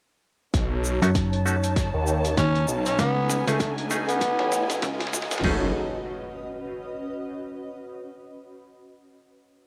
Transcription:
0.54 1.00 B1 medium
0.54 5.43 C#4 medium
0.54 5.40 D#4 medium
0.54 2.97 C#5 medium
0.54 2.97 A5 medium
0.54 kick loud
0.54 snare soft
0.54 closed hi-hat medium
0.54 riser medium
0.54 shaker soft
0.85 shaker medium
1.02 1.91 F#2 medium
1.02 1.10 A3 medium
1.02 1.10 C#4 medium
1.02 1.10 D#4 medium
1.02 1.10 F#4 medium
1.02 closed hi-hat medium
1.02 shaker medium
1.09 5.44 F#4 medium
1.15 5.44 B4 medium
1.15 kick loud
1.15 snare medium
1.15 closed hi-hat medium
1.15 shaker soft
1.33 closed hi-hat soft
1.46 1.56 A3 loud
1.46 1.56 C#4 medium
1.46 1.56 D#4 medium
1.46 1.56 F#4 loud
1.46 shaker medium
1.64 5.44 D#5 loud
1.64 closed hi-hat medium
1.64 shaker medium
1.76 kick loud
1.76 snare medium
1.76 closed hi-hat medium
1.76 shaker soft
1.94 2.36 D#2 loud
2.07 shaker medium
2.25 closed hi-hat medium
2.25 shaker medium
2.37 2.66 D#2 medium
2.37 2.66 C#4 medium
2.37 kick loud
2.37 snare medium
2.37 closed hi-hat medium
2.37 shaker soft
2.55 closed hi-hat soft
2.68 2.97 B1 loud
2.68 shaker medium
2.86 2.96 C#4 medium
2.86 closed hi-hat medium
2.86 shaker soft
2.99 3.44 C#2 loud
2.99 5.42 A3 medium
2.99 3.44 B3 medium
2.99 5.42 G#5 medium
2.99 kick loud
2.99 snare medium
2.99 closed hi-hat medium
2.99 shaker soft
3.30 snare medium
3.30 shaker medium
3.47 4.36 C#2 medium
3.47 3.56 A3 medium
3.47 3.59 A3 medium
3.47 3.59 C#4 medium
3.47 3.59 D#4 medium
3.47 3.59 G#4 medium
3.47 closed hi-hat medium
3.47 shaker medium
3.60 3.72 A3 medium
3.60 kick loud
3.60 snare medium
3.60 closed hi-hat medium
3.60 shaker soft
3.78 closed hi-hat soft
3.90 5.42 A3 medium
3.90 5.42 C#4 medium
3.90 5.42 D#4 medium
3.90 5.42 G#4 medium
3.90 snare medium
3.90 shaker medium
4.08 4.70 B3 loud
4.08 closed hi-hat medium
4.08 shaker soft
4.21 kick loud
4.21 snare loud
4.21 closed hi-hat medium
4.21 shaker soft
4.39 4.81 A1 loud
4.39 snare medium
4.52 snare medium
4.52 shaker medium
4.70 snare medium
4.70 closed hi-hat medium
4.70 shaker medium
4.82 5.28 C#2 loud
4.82 kick loud
4.82 snare loud
4.82 closed hi-hat medium
4.82 shaker soft
5.00 snare medium
5.00 closed hi-hat soft
5.07 snare medium
5.13 snare loud
5.13 shaker loud
5.22 snare loud
5.31 5.42 F#1 loud
5.31 snare loud
5.31 closed hi-hat medium
5.31 shaker medium
5.38 snare loud
5.44 5.72 F#1 loud
5.44 5.72 F#3 medium
5.44 5.68 A3 medium
5.44 5.68 C#4 medium
5.44 7.85 C#4 medium
5.44 5.72 D#4 medium
5.44 5.68 D#4 medium
5.44 5.73 G#4 medium
5.44 5.68 G#4 medium
5.44 5.72 A4 medium
5.44 snare loud
5.44 floor tom loud
5.44 crash medium
5.44 impact medium
5.55 7.85 F#4 medium
5.65 7.85 B4 medium
5.72 7.85 D#5 medium

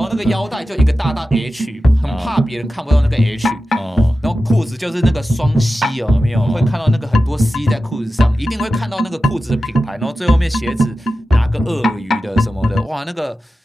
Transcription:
0.12 taiko high medium
0.26 taiko low-mid medium
0.26 taiko high medium
0.40 taiko high soft
0.53 taiko high medium
0.66 taiko high soft
0.78 taiko medium
0.78 taiko mid medium
0.78 taiko high medium
0.94 taiko high soft
1.04 taiko mid medium
1.04 taiko high medium
1.20 taiko high soft
1.31 taiko mid loud
1.31 taiko high medium
1.47 taiko high soft
1.59 taiko high medium
1.73 taiko high soft
1.85 taiko loud
1.85 taiko mid medium
1.85 taiko high medium
1.99 taiko high soft
2.11 taiko high soft
2.25 taiko high soft
2.37 taiko mid loud
2.37 taiko high medium
2.51 taiko high soft
2.64 taiko high medium
2.78 taiko high soft
2.91 taiko medium
2.91 taiko low-mid medium
2.91 taiko high medium
3.04 taiko low-mid medium
3.04 taiko high soft
3.18 taiko low-mid medium
3.18 taiko high medium
3.31 taiko high soft
3.44 taiko rim medium
3.44 taiko high medium
3.59 taiko high soft
3.71 taiko rim medium
3.71 taiko high soft
3.85 taiko high soft
3.97 taiko loud
3.97 taiko low-mid loud
3.97 taiko high medium
4.10 taiko high soft
4.24 taiko low-mid medium
4.24 taiko high soft
4.36 taiko low-mid medium
4.36 taiko high soft
4.50 taiko low-mid loud
4.50 taiko high medium
4.63 taiko high soft
4.90 taiko high soft
5.03 taiko medium
5.03 taiko low-mid loud
5.03 taiko mid loud
5.03 taiko high medium
5.30 taiko low-mid medium
5.30 taiko mid medium
5.30 taiko high medium
5.43 taiko low-mid medium
5.43 taiko mid medium
5.43 taiko high soft
5.55 taiko low-mid loud
5.55 taiko mid medium
5.55 taiko high medium
5.68 taiko high soft
5.82 taiko rim medium
5.82 taiko high soft
5.96 taiko high soft
6.08 taiko medium
6.08 taiko low-mid medium
6.08 taiko mid medium
6.08 taiko high medium
6.22 taiko low-mid medium
6.22 taiko mid medium
6.22 taiko high soft
6.35 taiko low-mid medium
6.35 taiko mid medium
6.35 taiko high soft
6.47 taiko low-mid medium
6.47 taiko mid medium
6.47 taiko high soft
6.60 taiko low-mid medium
6.60 taiko mid medium
6.60 taiko high medium
6.73 taiko high soft
6.87 taiko low-mid medium
6.87 taiko mid medium
6.87 taiko high medium
7.01 taiko high soft
7.14 taiko medium
7.14 taiko low-mid medium
7.14 taiko high medium
7.14 high woodblock medium
7.27 taiko high soft
7.40 taiko low-mid loud
7.40 taiko high medium
7.54 taiko high soft
7.54 high woodblock soft
7.67 taiko low-mid loud
7.67 taiko high medium
7.67 high woodblock soft
7.80 taiko high soft
7.93 taiko high medium
8.07 taiko high soft
8.19 taiko medium
8.19 taiko low-mid medium
8.19 taiko high medium
8.19 high woodblock medium
8.32 taiko high soft
8.47 taiko high soft
8.47 high woodblock soft
8.60 taiko high soft
8.60 high woodblock soft
8.71 taiko low-mid medium
8.71 taiko high medium
8.71 high woodblock soft
8.86 taiko high soft
8.98 taiko high medium
8.98 high woodblock soft
9.12 taiko high soft
9.24 taiko medium
9.24 taiko mid medium
9.24 taiko high medium
9.24 high woodblock medium
9.38 taiko high soft
9.50 taiko mid medium
9.50 taiko high medium
9.63 taiko high soft
9.63 high woodblock soft
9.75 taiko mid loud
9.75 taiko high medium
9.75 high woodblock soft
9.90 taiko high soft
10.02 taiko high medium
10.15 taiko high soft
10.28 taiko loud
10.28 taiko mid medium
10.28 taiko high medium
10.28 high woodblock medium
10.42 taiko high soft
10.54 taiko high soft
10.54 high woodblock soft
10.67 taiko high medium
10.67 high woodblock soft
10.80 taiko mid loud
10.80 taiko high medium
10.80 high woodblock soft
10.94 taiko high soft
11.06 taiko high medium
11.06 high woodblock soft
11.20 taiko high soft
11.32 taiko loud
11.32 taiko low-mid medium
11.32 taiko high medium
11.32 high woodblock soft
11.46 taiko low-mid medium
11.46 taiko high soft
11.58 taiko low-mid medium
11.58 taiko high medium
11.72 taiko high soft
11.84 taiko rim medium
11.84 taiko high medium
11.84 high woodblock soft
11.98 taiko high soft
12.10 taiko rim medium
12.10 taiko high medium
12.23 taiko high soft
12.36 taiko medium
12.36 taiko low-mid medium
12.36 taiko high medium
12.36 high woodblock medium
12.50 taiko high soft
12.62 taiko low-mid medium
12.62 taiko high soft
12.62 high woodblock soft
12.75 taiko low-mid medium
12.75 taiko high medium
12.75 high woodblock soft

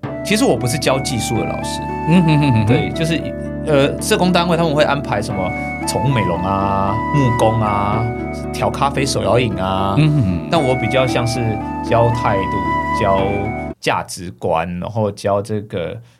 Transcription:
0.03 5.29 D2 medium
0.03 10.38 D3 medium
0.03 10.38 F#3 medium
0.03 13.74 B3 medium
0.03 0.36 D4 medium
0.03 0.55 E5 medium
0.03 frame drum medium
0.30 0.89 C#4 medium
0.56 1.35 E4 medium
0.56 0.83 F#5 medium
0.83 1.09 D4 medium
0.83 1.12 F#5 medium
1.09 1.61 D4 medium
1.09 1.64 G5 loud
1.35 2.14 E4 medium
1.35 frame drum soft
1.61 2.41 D4 medium
1.61 2.67 A5 loud
1.89 2.67 F#4 medium
2.15 2.93 E4 medium
2.41 3.45 D4 medium
2.67 3.19 F#4 medium
2.67 2.92 F#5 loud
2.67 frame drum medium
2.93 3.72 E4 medium
2.93 3.18 E5 medium
3.19 4.51 F#4 medium
3.19 4.21 D5 medium
3.45 3.98 D4 medium
3.72 4.25 E4 medium
3.98 5.03 D4 medium
3.98 frame drum soft
4.25 4.77 E4 medium
4.51 6.95 F#4 medium
4.77 5.80 E4 medium
5.04 5.30 D4 medium
5.29 10.56 D2 medium
5.29 5.62 D4 loud
5.29 5.85 F#5 loud
5.29 frame drum medium
5.56 6.14 C#4 medium
5.81 6.60 E4 medium
5.81 6.09 A5 loud
6.08 6.33 D4 medium
6.08 6.38 B5 loud
6.34 6.87 D4 medium
6.34 6.90 A5 loud
6.60 7.40 E4 medium
6.60 frame drum medium
6.87 7.66 D4 medium
6.87 7.68 B5 loud
7.14 7.92 F#4 medium
7.40 8.19 E4 medium
7.66 8.71 D4 medium
7.66 8.72 F#5 medium
7.92 8.43 F#4 loud
7.92 frame drum medium
8.19 8.97 E4 medium
8.19 frame drum soft
8.44 9.77 F#4 medium
8.71 9.24 D4 medium
8.97 9.50 E4 medium
9.24 10.29 D4 medium
9.24 frame drum medium
9.50 10.02 E4 medium
9.50 frame drum soft
9.77 12.21 F#4 medium
10.03 10.55 E4 medium
10.29 10.82 D4 medium
10.55 13.74 D2 medium
10.55 13.74 G3 medium
10.55 13.74 D4 medium
10.55 11.08 E4 medium
10.55 11.10 F#5 loud
10.55 frame drum medium
10.82 11.34 D4 medium
11.08 11.85 E4 medium
11.08 11.63 G5 medium
11.34 11.60 D4 medium
11.60 12.12 D4 medium
11.60 11.87 A5 loud
11.86 12.65 E4 medium
11.86 12.15 A5 loud
11.86 frame drum medium
12.12 12.91 D4 medium
12.12 13.20 B5 loud
12.38 13.17 F#4 medium
12.65 13.44 E4 medium
12.91 13.74 D4 medium
13.18 13.70 F#4 loud
13.18 13.47 G5 loud
13.18 frame drum medium
13.45 13.74 E4 medium
13.45 13.71 F#5 medium
13.70 13.74 F#4 medium

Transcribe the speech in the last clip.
其实我不是教技术的老师，嗯哼哼哼，对，就是呃，社工单位他们会安排什么宠物美容啊、木工啊、调咖啡、手摇饮啊，嗯哼，但我比较像是教态度、教价值观，然后教这个。